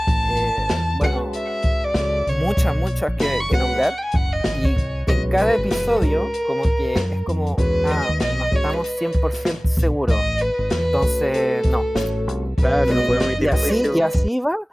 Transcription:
Already playing: A5
0.07 A1, kick, closed hi-hat
0.37 closed hi-hat
0.57 G#1
0.69 E2, snare, closed hi-hat
1.01 G#3 C#4 F#4 B4 F#5, kick, closed hi-hat
1.33 E5, closed hi-hat
1.63 kick, closed hi-hat
1.84 D5
1.94 C#2 G#3 C#4 F#4 A4, snare, closed hi-hat
2.27 C2 C#5, closed hi-hat
2.57 B1, kick, closed hi-hat
2.87 closed hi-hat
3.08 A#1
3.20 F#1 B5, snare, closed hi-hat
3.41 C#6
3.49 G#3 C#4 F#4 B4, kick, closed hi-hat
3.54 F#5
3.83 closed hi-hat
3.98 G5
4.03 G#5
4.12 F#1, kick, closed hi-hat
4.16 F#5
4.33 D#5
4.44 G#1, snare, closed hi-hat
4.64 C#5, kick
4.77 C2, kick, closed hi-hat
5.07 B1 G#3 C#4 F#4 B4 D#5, kick, closed hi-hat
5.38 B4, closed hi-hat
5.58 G#1
5.70 F#1 B4, snare, closed hi-hat
5.97 A4
6.01 G#3 C#4 F#4 A#4, kick, closed hi-hat
6.34 closed hi-hat
6.63 kick, closed hi-hat
6.96 F#2, snare, closed hi-hat
7.27 F2, closed hi-hat
7.47 closed hi-hat
7.57 E2 G#3 C#4 F#4 B4, kick, closed hi-hat
7.87 closed hi-hat
7.91 D#5
8.09 D#2
8.20 B1 D#5, snare, closed hi-hat
8.51 G#3 C#4 F#4 C#5, kick, open hi-hat
8.56 C#5
8.74 B4
8.84 closed hi-hat
9.12 kick, closed hi-hat
9.33 snare
9.45 snare, closed hi-hat
9.64 kick
9.77 B1, kick, closed hi-hat
10.08 A1 D#5, kick, closed hi-hat
10.38 B4, closed hi-hat
10.58 G#1
10.70 E2 B4, snare, closed hi-hat
11.01 A3 C#4 F#4 B4, kick, closed hi-hat
11.34 A4, closed hi-hat
11.63 kick, closed hi-hat
11.95 A1 A3 C#4 F#4 C#5, snare, closed hi-hat
12.27 C2, closed hi-hat
12.58 B1 B4, kick, closed hi-hat
12.87 G#3 C#4 F#4 B4 D#5, closed hi-hat
13.08 A#1
13.20 F#1 D#5, snare, closed hi-hat
13.50 G#3 C#4 F#4 B4 D#5, kick, closed hi-hat
13.73 B4
13.84 closed hi-hat
14.13 F#1, kick, closed hi-hat

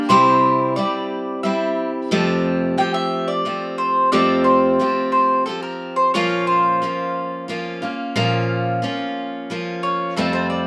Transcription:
0.09 C3 G3 C4 E4 G4 C5
0.76 G3 C4 E4 G4 D5
1.43 G3 C4 E4 G4 E5
2.11 F2 C3 F3 A3 C4 G4
2.78 F3 A3 C4 G4 G5
2.94 E5
3.28 D5
3.45 F3 A3 C4 G4
3.78 C5
4.12 F2 C3 F3 A3 C4 G4 D5
4.44 C5
4.79 F3 A3 C4 G4
5.12 C5
5.46 F3 C4 G4 A4
5.63 A#4
5.96 C5
6.14 A#2 F3 A#3 C#4 F4 C#5
6.47 C5
6.82 F3 A#3 C#4 F4
7.48 F3 A#3 C#4 F4
7.82 A#3 C#4 F4
8.16 A#2 F3 A#3 C#4 F4
8.82 F3 A#3 C#4 F4
9.50 F3 A#3 C#4 F4
9.83 C#5
10.17 F2 C3 G3 A3 C4 F4 A4
10.33 C5
10.50 D5

